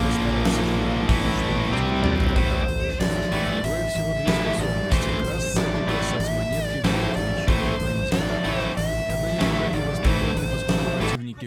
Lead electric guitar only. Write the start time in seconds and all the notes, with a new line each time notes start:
2.03 D5
2.36 C5
3.00 D5
3.64 E5
3.96 E5
4.59 D5
4.93 C5
5.57 D5
6.21 E5
6.66 D5
6.84 C5
7.16 D5
7.48 C5
8.12 D5
8.58 C5
8.77 E5
9.10 E5
9.74 D5
10.07 C5
10.38 C5
11.03 A4